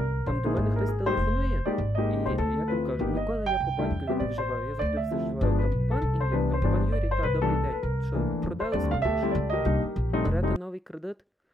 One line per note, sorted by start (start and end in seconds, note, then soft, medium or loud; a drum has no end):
0.00 0.25 C2 medium
0.00 0.25 A#4 medium
0.26 0.55 A#1 medium
0.26 0.72 C5 medium
0.45 0.85 A#3 medium
0.45 0.85 D#4 soft
0.45 0.85 E4 soft
0.45 0.85 G#4 medium
0.57 1.14 G#1 medium
0.76 0.88 A#4 medium
0.89 1.05 G#4 medium
1.06 1.17 G#3 medium
1.06 1.17 A#3 medium
1.06 1.17 D#4 soft
1.06 1.17 G4 medium
1.06 1.68 C5 loud
1.17 1.63 F1 medium
1.66 1.77 G#3 medium
1.66 1.77 A#3 medium
1.66 1.77 D#4 medium
1.66 1.77 G4 medium
1.66 1.97 D5 medium
1.66 muted upright bass stroke soft
1.78 2.23 G#1 medium
1.95 2.37 G#3 medium
1.95 2.37 A#3 medium
1.95 2.37 D#4 medium
1.95 2.37 G4 medium
1.95 2.24 D#5 medium
2.26 2.38 C2 medium
2.26 2.31 C5 medium
2.38 2.96 D2 medium
2.38 2.70 A4 medium
2.68 2.86 A3 soft
2.68 2.86 C4 soft
2.68 2.86 E4 soft
2.68 2.86 F4 medium
2.68 3.14 B4 medium
2.99 3.57 G1 medium
2.99 3.16 A#3 medium
2.99 3.16 B3 medium
2.99 3.16 D#4 medium
2.99 3.16 G4 medium
3.17 3.45 D#5 medium
3.46 4.04 G5 loud
3.60 3.88 C2 medium
3.79 3.89 G3 medium
3.79 3.89 A3 soft
3.79 3.90 D4 medium
3.79 3.89 E4 medium
3.90 4.18 E2 medium
4.07 4.19 G3 medium
4.07 4.20 B3 medium
4.07 4.20 C4 medium
4.07 4.20 G4 medium
4.07 4.12 E5 medium
4.19 4.78 A1 medium
4.19 4.39 D5 medium
4.38 4.82 C5 medium
4.79 5.39 D2 medium
4.79 4.97 D5 medium
4.97 5.26 E5 medium
5.11 5.27 F3 soft
5.11 5.28 A3 soft
5.11 5.28 C4 soft
5.11 5.28 E4 soft
5.41 5.69 G1 medium
5.41 5.58 F3 medium
5.41 5.58 G#3 medium
5.41 5.58 B3 soft
5.41 5.58 D4 medium
5.59 5.87 B4 medium
5.72 6.00 B1 medium
5.91 6.22 A4 medium
6.02 6.59 C2 medium
6.20 6.33 C5 medium
6.32 6.49 E3 soft
6.32 6.49 G3 soft
6.32 6.49 B3 soft
6.32 6.49 D4 medium
6.32 6.53 B4 medium
6.53 6.90 C5 medium
6.62 7.20 G1 medium
6.62 6.79 E3 medium
6.62 6.79 G3 medium
6.62 6.80 B3 medium
6.62 6.80 D4 medium
6.92 7.09 D5 medium
7.11 7.22 C5 medium
7.23 7.68 C2 medium
7.23 7.40 B4 medium
7.42 7.52 E3 medium
7.42 7.52 G3 medium
7.42 7.53 B3 soft
7.42 7.53 D4 medium
7.42 7.74 A4 medium
7.71 7.82 B4 medium
7.71 muted upright bass stroke soft
7.83 8.28 C2 medium
7.83 8.28 A#4 medium
8.14 8.44 E3 medium
8.14 8.44 A3 soft
8.14 8.44 A#3 soft
8.14 8.44 D4 medium
8.32 muted upright bass stroke soft
8.43 8.60 F2 medium
8.60 8.65 C5 medium
8.60 muted upright bass stroke soft
8.72 8.84 E2 medium
8.72 8.90 G3 medium
8.72 8.90 A3 soft
8.72 8.90 C4 medium
8.72 8.91 D4 medium
8.72 8.92 D5 medium
8.84 8.93 D2 soft
8.91 9.03 C2 medium
8.91 8.96 F5 medium
9.02 9.33 D2 medium
9.02 9.51 G4 medium
9.02 9.61 A4 medium
9.02 9.31 E5 loud
9.23 9.33 G3 medium
9.23 9.33 A3 medium
9.23 9.33 C4 medium
9.23 9.33 E4 medium
9.31 9.64 C#2 medium
9.31 9.52 D5 medium
9.50 10.09 G4 medium
9.50 10.09 A#4 medium
9.50 9.79 D#5 medium
9.65 9.82 C2 medium
9.65 9.81 G3 medium
9.65 9.81 A#3 medium
9.65 9.81 D4 soft
9.65 9.81 D#4 medium
9.84 muted upright bass stroke soft
9.96 10.25 A#1 medium
10.13 10.24 G3 medium
10.13 10.24 A3 medium
10.13 10.24 C4 medium
10.13 10.24 D#4 medium
10.25 10.54 F1 medium
10.43 10.56 G3 medium
10.43 10.56 A3 medium
10.43 10.56 C4 medium
10.43 10.56 D#4 medium